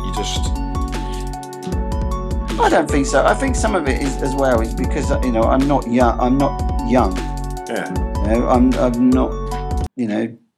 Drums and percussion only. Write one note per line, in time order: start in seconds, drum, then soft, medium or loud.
0.16 closed hi-hat medium
0.36 kick loud
0.36 closed hi-hat medium
0.46 kick loud
0.56 closed hi-hat medium
0.75 kick loud
0.75 closed hi-hat medium
0.81 closed hi-hat medium
0.88 closed hi-hat medium
0.94 snare loud
0.94 clap medium
0.94 closed hi-hat medium
1.14 closed hi-hat medium
1.20 closed hi-hat medium
1.27 closed hi-hat medium
1.33 closed hi-hat medium
1.43 closed hi-hat medium
1.53 closed hi-hat medium
1.63 closed hi-hat soft
1.72 kick loud
1.72 closed hi-hat medium
1.92 kick loud
1.92 closed hi-hat medium
2.02 kick medium
2.12 closed hi-hat medium
2.31 kick loud
2.31 closed hi-hat medium
2.49 snare loud
2.49 clap medium
2.49 closed hi-hat medium
2.70 closed hi-hat medium
2.89 kick loud
2.89 closed hi-hat medium
3.28 closed hi-hat medium
3.48 kick loud
3.48 closed hi-hat soft
3.54 kick medium
3.54 closed hi-hat medium
3.61 closed hi-hat medium
3.67 closed hi-hat medium
3.87 kick loud
3.87 closed hi-hat soft
3.91 closed hi-hat soft
3.96 closed hi-hat medium
4.01 clap medium
4.01 closed hi-hat medium
4.06 snare loud
4.06 closed hi-hat medium
4.13 closed hi-hat medium
4.19 closed hi-hat medium
4.25 closed hi-hat soft
4.32 closed hi-hat medium
4.38 closed hi-hat medium
4.45 closed hi-hat medium
4.52 kick loud
4.52 closed hi-hat medium
4.58 closed hi-hat medium
4.64 closed hi-hat medium
4.64 open hi-hat medium
4.71 closed hi-hat medium
4.77 closed hi-hat medium
4.84 kick loud
4.84 closed hi-hat medium
5.03 kick loud
5.03 closed hi-hat medium
5.13 kick loud
5.23 closed hi-hat medium
5.42 kick loud
5.42 closed hi-hat medium
5.61 snare loud
5.61 clap medium
5.61 closed hi-hat medium
5.82 closed hi-hat medium
6.00 kick loud
6.00 closed hi-hat medium
6.40 closed hi-hat medium
6.59 kick loud
6.59 closed hi-hat medium
6.69 kick loud
6.79 closed hi-hat medium
6.98 kick loud
6.98 closed hi-hat medium
7.05 closed hi-hat medium
7.11 closed hi-hat medium
7.17 snare loud
7.17 clap medium
7.17 closed hi-hat medium
7.37 closed hi-hat medium
7.44 closed hi-hat medium
7.50 closed hi-hat medium
7.57 closed hi-hat medium
7.67 closed hi-hat medium
7.76 closed hi-hat medium
7.86 closed hi-hat soft
7.96 kick loud
7.96 closed hi-hat medium
8.15 kick loud
8.15 closed hi-hat medium
8.25 kick medium
8.35 closed hi-hat medium
8.54 kick medium
8.54 closed hi-hat medium
8.73 snare loud
8.73 clap medium
8.73 closed hi-hat medium
8.94 closed hi-hat medium
9.12 kick loud
9.12 closed hi-hat medium
9.51 closed hi-hat medium
9.71 kick loud
9.71 closed hi-hat soft
9.77 kick loud
9.77 closed hi-hat medium